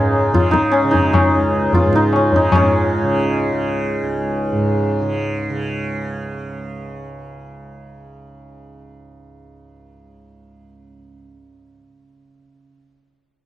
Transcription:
0.00 1.35 C#2 medium
0.00 1.83 G#2 medium
0.00 0.34 C#3 medium
0.00 0.71 C#4 medium
0.00 0.51 D#4 loud
0.00 0.34 F4 loud
0.00 1.30 G#4 medium
0.00 0.91 A#4 medium
0.34 0.84 C#3 medium
0.34 1.74 F4 loud
0.34 tabla tin medium
0.34 tabla ge medium
0.51 0.91 D#4 loud
0.51 tabla ke medium
0.72 1.13 C#4 loud
0.72 tabla na medium
0.84 2.34 C#3 medium
0.91 1.95 D#4 loud
0.91 tabla tin medium
0.91 tabla ge medium
1.13 2.15 C#4 medium
1.13 tabla na loud
1.13 tabla ge medium
1.35 4.02 C#2 medium
1.73 5.12 F4 loud
1.73 tabla tin medium
1.73 tabla ge medium
1.84 2.54 G#2 medium
1.93 2.35 D#4 loud
1.93 tabla ke medium
2.13 2.55 C#4 medium
2.13 tabla na medium
2.33 3.03 C#3 medium
2.33 5.96 D#4 loud
2.33 tabla tin medium
2.33 tabla ge medium
2.52 4.52 G#2 medium
2.52 6.42 C#4 loud
2.52 tabla na loud
2.52 tabla ge loud
3.03 3.52 C#3 medium
3.52 5.02 C#3 medium
4.02 11.17 C#2 medium
4.52 11.67 G#2 medium
5.02 5.50 C#3 medium
5.50 12.65 C#3 medium

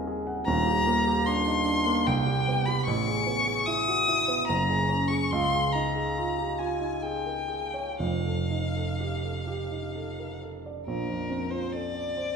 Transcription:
0.00 0.42 D#1 medium
0.00 0.42 D#2 medium
0.00 0.49 C4 medium
0.00 0.48 D#4 medium
0.00 0.48 F4 medium
0.00 0.07 G#4 medium
0.00 0.49 A#4 medium
0.07 0.39 G#4 medium
0.27 0.46 F#5 medium
0.45 2.02 D#1 medium
0.45 2.02 D#2 medium
0.45 1.27 A#5 loud
0.67 0.99 G4 medium
0.87 1.19 A#3 medium
1.07 1.39 G4 medium
1.26 1.59 D4 medium
1.26 2.08 C6 loud
1.47 1.67 D#4 medium
1.65 1.97 D4 medium
1.86 2.06 A#3 medium
2.06 2.84 C2 medium
2.06 2.67 G5 loud
2.27 2.58 G4 medium
2.48 2.79 B3 medium
2.66 2.87 G4 medium
2.66 2.85 B5 medium
2.86 4.45 A1 medium
2.86 3.68 C#6 loud
3.08 3.39 G#4 medium
3.27 3.59 B3 medium
3.47 3.79 G#4 medium
3.66 4.00 E4 medium
3.66 4.47 D#6 loud
3.88 4.08 F#4 soft
4.08 4.41 E4 medium
4.28 4.49 B3 medium
4.48 5.29 F#1 medium
4.48 5.10 A#5 loud
4.69 5.02 G#4 medium
4.88 5.23 C#4 medium
5.08 5.31 G#4 medium
5.08 5.32 C#6 medium
5.30 7.97 C#2 medium
5.30 5.74 C6 loud
5.54 5.87 G#4 medium
5.72 6.08 D#4 medium
5.72 6.60 A#5 medium
5.96 6.29 G#4 soft
6.18 6.51 F4 medium
6.39 6.59 G4 soft
6.59 6.94 F4 soft
6.59 7.04 G#5 medium
6.81 7.17 D#4 soft
7.02 7.41 G#4 soft
7.02 8.00 G5 medium
7.26 7.50 A#4 soft
7.48 7.89 G#4 soft
7.74 8.00 C#5 soft
7.99 10.82 F1 medium
7.99 10.82 F2 soft
7.99 10.38 F5 medium
8.26 8.66 A4 soft
8.50 8.90 D#4 soft
8.76 9.15 A4 soft
9.00 9.38 G4 soft
9.23 9.47 A4 soft
9.47 9.85 G4 soft
9.72 10.09 D#4 soft
9.96 10.33 A4 soft
10.19 10.42 A#4 soft
10.42 10.78 A4 soft
10.66 10.87 D5 soft
10.87 12.35 A#1 medium
10.87 11.52 A#4 medium
11.09 11.43 F2 soft
11.30 11.64 C4 soft
11.51 11.85 F4 soft
11.51 11.74 C5 medium
11.72 12.07 A4 soft
11.72 12.35 D5 medium
11.95 12.28 D5 soft
12.17 12.35 C5 soft

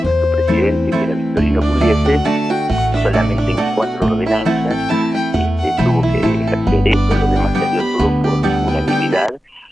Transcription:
0.04 0.86 E2 medium
0.04 0.89 E2 medium
0.04 0.88 C5 loud
0.47 0.91 E3 medium
0.47 0.58 A3 medium
0.47 0.91 A3 medium
0.47 0.91 C4 medium
0.47 0.58 E4 medium
0.47 0.91 E4 medium
0.47 0.58 C5 medium
0.47 0.58 A5 loud
0.92 1.35 E3 medium
0.92 1.02 A3 medium
0.92 1.35 A3 medium
0.92 1.35 C4 loud
0.92 1.02 E4 medium
0.92 1.36 E4 medium
0.92 1.02 C5 medium
0.92 1.03 A5 medium
1.37 2.19 D2 medium
1.37 1.79 D3 medium
1.37 1.81 A3 medium
1.61 2.05 D4 medium
1.61 2.06 D5 loud
1.80 2.04 D3 medium
1.80 1.91 A3 medium
1.80 2.04 A3 medium
1.80 2.25 A3 medium
1.80 2.05 D4 medium
1.80 1.91 F#4 medium
1.80 2.03 F#4 medium
1.80 1.91 D5 medium
1.80 1.91 A5 medium
2.05 2.66 D4 medium
2.05 2.25 D4 medium
2.05 2.24 F#4 medium
2.05 2.27 F#5 medium
2.24 2.67 D3 medium
2.24 2.35 A3 medium
2.24 2.67 A3 medium
2.24 2.69 A3 medium
2.24 2.68 D4 medium
2.24 2.35 F#4 medium
2.24 2.68 F#4 medium
2.24 2.35 D5 medium
2.24 2.52 A5 loud
2.24 2.35 A5 medium
2.50 3.10 F#4 medium
2.50 2.69 G5 loud
2.69 3.52 A1 medium
2.69 3.54 A2 medium
2.69 3.13 A3 medium
2.69 2.92 F#5 loud
2.94 3.37 D4 medium
2.94 3.12 E5 medium
3.13 3.56 C3 medium
3.13 3.23 A3 medium
3.13 3.58 A3 medium
3.13 3.23 F#4 medium
3.13 3.36 D5 medium
3.13 3.24 D5 medium
3.13 3.24 A5 loud
3.38 3.98 D4 medium
3.38 3.60 D5 medium
3.57 4.00 B2 medium
3.57 3.67 A3 medium
3.57 4.02 A3 medium
3.57 3.68 F#4 medium
3.57 3.68 D5 medium
3.57 3.92 F#5 medium
3.57 3.68 A5 medium
3.82 4.02 F#4 medium
4.02 4.84 A1 medium
4.02 4.86 A2 medium
4.02 5.14 A3 medium
4.26 4.45 E4 medium
4.26 4.45 E5 medium
4.45 4.69 E3 medium
4.45 4.56 A3 loud
4.45 4.70 A3 medium
4.45 4.70 C4 medium
4.45 4.56 E4 medium
4.45 4.89 E4 medium
4.45 4.68 E4 medium
4.45 4.56 C5 medium
4.45 4.69 F#5 medium
4.45 4.56 A5 loud
4.70 4.90 C4 medium
4.70 4.89 E4 medium
4.70 5.30 A4 medium
4.70 4.91 G5 loud
4.89 5.13 E3 medium
4.89 5.00 A3 medium
4.89 5.14 A3 medium
4.89 5.14 C4 medium
4.89 5.54 E4 medium
4.89 5.00 E4 medium
4.89 5.13 E4 loud
4.89 5.00 C5 medium
4.89 5.13 A5 loud
4.89 5.00 A5 medium
5.14 5.33 A3 medium
5.14 5.34 C4 medium
5.14 5.33 E4 medium
5.14 5.32 G5 loud
5.33 5.62 E2 medium
5.33 6.19 E2 medium
5.33 5.78 A3 medium
5.33 5.45 F#5 medium
5.58 5.79 F#5 medium
5.77 6.16 B1 medium
5.77 6.20 E3 medium
5.77 5.88 A3 medium
5.77 6.42 A3 medium
5.77 6.21 A3 medium
5.77 6.21 C4 medium
5.77 5.88 E4 medium
5.77 6.22 E4 medium
5.77 5.89 C5 loud
5.77 6.01 E5 medium
5.77 5.89 A5 medium
6.02 6.22 E4 medium
6.02 6.43 E5 medium
6.22 6.60 A1 medium
6.22 6.65 E3 medium
6.22 6.32 A3 medium
6.22 6.65 A3 medium
6.22 6.65 C4 medium
6.22 6.33 E4 medium
6.22 6.67 E4 medium
6.22 6.66 E4 medium
6.22 6.33 C5 loud
6.22 6.33 A5 loud
6.47 6.67 A4 medium
6.67 7.49 G1 medium
6.67 7.51 G2 medium
6.67 7.11 B3 medium
6.91 7.35 D4 medium
6.91 7.13 D5 medium
7.10 7.53 D3 medium
7.10 7.53 G3 medium
7.10 7.21 B3 medium
7.10 7.54 B3 medium
7.10 7.21 G4 medium
7.10 7.54 G4 medium
7.10 7.21 D5 loud
7.10 7.38 F#5 medium
7.10 7.21 G5 loud
7.36 7.96 D4 medium
7.36 7.55 G5 medium
7.54 7.79 D3 medium
7.54 7.79 G3 medium
7.54 7.65 B3 medium
7.54 7.98 B3 medium
7.54 7.79 B3 medium
7.54 7.65 G4 medium
7.54 7.79 G4 loud
7.54 7.65 D5 medium
7.54 7.81 G5 medium
7.54 7.65 G5 loud
7.79 8.00 B3 soft
7.79 7.99 G4 medium
7.79 8.23 G4 medium
7.79 7.99 B5 medium
7.99 8.81 D2 medium
7.99 8.42 D3 medium
7.99 8.63 B3 medium
8.24 8.84 G4 medium
8.24 8.42 D5 medium
8.43 8.67 D3 medium
8.43 8.67 G3 medium
8.43 8.53 B3 medium
8.43 8.68 B3 medium
8.43 8.54 G4 medium
8.43 8.67 G4 medium
8.43 8.86 A4 medium
8.43 8.54 D5 loud
8.43 8.70 F#5 medium
8.43 8.54 G5 medium
8.68 9.26 B3 medium
8.68 8.88 B3 medium
8.68 8.87 G4 medium
8.68 8.87 G5 medium
8.87 9.11 D3 medium
8.87 9.11 G3 medium
8.87 8.98 B3 medium
8.87 9.12 B3 medium
8.87 8.98 G4 medium
8.87 9.11 G4 loud
8.87 9.26 A4 medium
8.87 8.98 D5 medium
8.87 9.10 G5 loud
8.87 8.98 G5 loud
9.12 9.26 B3 medium
9.12 9.26 G4 medium
9.12 9.26 B5 loud

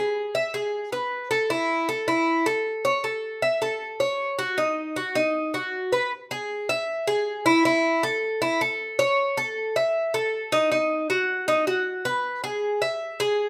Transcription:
0.00 0.34 G#4 medium
0.35 0.54 E5 medium
0.54 0.91 G#4 medium
0.92 1.30 B4 medium
1.31 1.50 A4 medium
1.50 1.88 E4 medium
1.89 2.07 A4 medium
2.08 2.45 E4 medium
2.46 2.84 A4 medium
2.85 3.03 C#5 medium
3.04 3.41 A4 medium
3.42 3.61 E5 medium
3.62 3.99 A4 medium
4.00 4.37 C#5 medium
4.39 4.57 F#4 medium
4.58 4.95 D#4 medium
4.96 5.15 F#4 medium
5.15 5.53 D#4 medium
5.54 5.91 F#4 medium
5.93 6.11 B4 medium
6.31 6.68 G#4 medium
6.69 7.06 E5 medium
7.07 7.45 G#4 medium
7.46 7.64 E4 medium
7.65 8.02 E4 medium
8.03 8.40 A4 medium
8.42 8.60 E4 medium
8.61 8.98 A4 medium
8.99 9.36 C#5 medium
9.37 9.75 A4 medium
9.76 10.13 E5 medium
10.14 10.51 A4 medium
10.52 10.70 D#4 medium
10.72 11.09 D#4 medium
11.10 11.47 F#4 medium
11.48 11.67 D#4 medium
11.67 12.04 F#4 medium
12.05 12.43 B4 medium
12.44 12.81 G#4 medium
12.82 13.19 E5 medium
13.20 13.49 G#4 medium

